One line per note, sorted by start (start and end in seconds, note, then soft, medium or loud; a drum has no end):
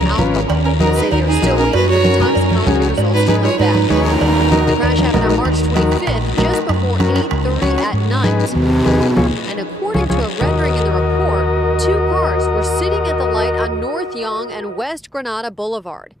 0.00 0.12 C#2 medium
0.00 high conga medium
0.18 0.43 G#1 medium
0.18 0.40 C#4 medium
0.18 0.40 F4 medium
0.18 0.41 B4 medium
0.18 high conga medium
0.18 low conga medium
0.18 short guiro medium
0.34 short guiro medium
0.49 0.99 D#2 medium
0.49 cowbell loud
0.49 long guiro medium
0.65 0.72 C#4 medium
0.65 0.72 A#4 medium
0.80 1.02 D#4 medium
0.80 0.95 D#4 medium
0.80 1.02 F#4 medium
0.80 0.94 A#4 medium
0.80 1.02 A#4 medium
0.80 high conga medium
0.80 short guiro medium
0.96 1.11 D#4 medium
0.96 1.10 B4 medium
0.96 short guiro medium
1.11 1.36 D#2 medium
1.11 1.19 D#4 medium
1.11 1.19 A#4 medium
1.11 cowbell medium
1.11 long guiro medium
1.27 1.56 D#4 medium
1.27 1.56 G#4 medium
1.42 1.67 A#1 medium
1.42 1.64 D#4 medium
1.42 1.64 F#4 medium
1.42 1.64 A#4 medium
1.42 high conga medium
1.42 short guiro medium
1.58 1.73 C#4 medium
1.58 1.72 A#4 medium
1.58 short guiro medium
1.73 2.23 F#2 loud
1.73 1.88 F#4 medium
1.73 1.88 B4 loud
1.73 cowbell loud
1.73 long guiro medium
1.89 2.22 F#4 medium
1.89 2.23 C#5 loud
2.04 2.26 C#4 medium
2.04 2.26 F#4 medium
2.04 2.26 A#4 medium
2.04 high conga medium
2.04 short guiro medium
2.20 2.51 C#4 medium
2.20 2.52 A#4 medium
2.20 low conga medium
2.20 short guiro medium
2.35 2.60 F#2 medium
2.35 cowbell medium
2.35 long guiro medium
2.51 high conga medium
2.66 2.91 C#2 medium
2.66 2.88 C#4 medium
2.66 2.88 F#4 medium
2.66 2.88 G#4 medium
2.66 high conga medium
2.66 low conga medium
2.66 short guiro medium
2.82 short guiro medium
2.97 3.47 G#2 loud
2.97 cowbell loud
2.97 long guiro medium
3.13 3.27 D#4 medium
3.13 3.28 B4 loud
3.28 3.50 D#4 medium
3.28 3.35 D#4 medium
3.28 3.50 G#4 medium
3.28 3.50 B4 medium
3.28 3.36 B4 loud
3.28 high conga medium
3.28 short guiro medium
3.43 3.58 F4 medium
3.43 3.58 C#5 loud
3.43 short guiro medium
3.59 3.84 G#2 medium
3.59 3.88 D#4 medium
3.59 3.88 B4 medium
3.59 cowbell medium
3.59 long guiro medium
3.74 high conga medium
3.89 4.15 D#2 medium
3.89 4.04 D#4 medium
3.89 4.12 D#4 medium
3.89 4.12 G#4 medium
3.89 4.04 B4 medium
3.89 4.12 C#5 medium
3.89 high conga medium
3.89 low timbale medium
3.89 short guiro medium
4.05 5.10 D#4 medium
4.05 5.10 A#4 medium
4.05 short guiro medium
4.21 4.71 D#2 loud
4.21 cowbell loud
4.21 long guiro medium
4.52 4.74 D#4 medium
4.52 4.74 F#4 medium
4.52 4.74 A#4 loud
4.52 high conga medium
4.52 short guiro medium
4.67 low conga medium
4.67 short guiro medium
4.83 5.08 D#2 medium
4.83 cowbell medium
4.83 long guiro medium
4.98 high conga medium
4.98 high timbale medium
5.13 5.39 A#1 medium
5.13 5.35 D#4 medium
5.13 5.36 F#4 medium
5.13 5.36 A#4 medium
5.13 high conga medium
5.13 low conga medium
5.13 low timbale medium
5.13 short guiro medium
5.29 low timbale medium
5.29 short guiro medium
5.45 5.94 D#2 medium
5.45 high timbale medium
5.45 long guiro medium
5.75 5.97 D#4 medium
5.75 5.97 F#4 medium
5.75 5.98 A#4 medium
5.75 high conga medium
5.75 high timbale medium
5.75 short guiro medium
5.91 high timbale medium
5.91 short guiro medium
6.07 6.32 A#1 medium
6.07 high timbale medium
6.07 long guiro medium
6.37 6.50 A#1 medium
6.37 6.59 D#4 medium
6.37 6.59 F#4 medium
6.37 6.60 A#4 medium
6.37 high conga medium
6.37 high timbale medium
6.37 low timbale medium
6.37 short guiro medium
6.54 high timbale medium
6.54 short guiro medium
6.69 7.18 F#2 medium
6.69 high timbale medium
6.69 long guiro medium
6.99 7.21 C#4 medium
6.99 7.21 F#4 medium
6.99 7.22 A#4 medium
6.99 high conga medium
6.99 high timbale medium
6.99 short guiro medium
7.16 high timbale medium
7.16 short guiro medium
7.31 7.56 C#2 loud
7.31 high timbale medium
7.31 long guiro medium
7.61 7.74 C#2 medium
7.61 7.83 C#4 medium
7.61 7.83 F#4 medium
7.61 7.83 C#5 medium
7.61 high conga medium
7.61 high timbale medium
7.61 short guiro medium
7.78 high timbale medium
7.78 short guiro medium
7.93 8.42 G#2 medium
7.93 long guiro medium
8.23 8.45 D#4 medium
8.23 8.45 G#4 medium
8.23 8.46 B4 medium
8.23 high conga medium
8.23 short guiro medium
8.40 short guiro medium
8.55 8.80 D#2 medium
8.55 long guiro medium
8.85 8.98 D#2 medium
8.85 9.07 D#4 medium
8.85 9.07 G#4 medium
8.85 9.08 B4 medium
8.85 high conga medium
8.85 short guiro medium
9.01 short guiro medium
9.16 9.28 C#2 medium
9.16 9.27 F4 medium
9.16 9.27 G#4 medium
9.16 9.27 C#5 medium
9.16 high conga loud
9.16 long guiro medium
9.94 10.06 C#2 medium
9.94 10.04 F4 medium
9.94 10.04 G#4 medium
9.94 10.04 C#5 medium
9.94 high conga medium
9.94 long guiro medium
10.10 10.22 C#2 medium
10.10 10.20 F4 medium
10.10 10.20 G#4 medium
10.10 10.20 C#5 medium
10.10 high conga medium
10.10 long guiro medium
10.41 13.81 D#2 medium
10.41 13.66 F#4 medium
10.41 13.66 A#4 medium
10.41 13.66 D#5 medium
10.41 low conga medium
10.41 long guiro medium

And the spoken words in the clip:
alcohol, but say they are still waiting for the toxicology results to come back. The crash happened on March 25th, just before 8:30 at night. And according to a rendering in the report, two cars were sitting at the light on North Yonge and West Granada Boulevard.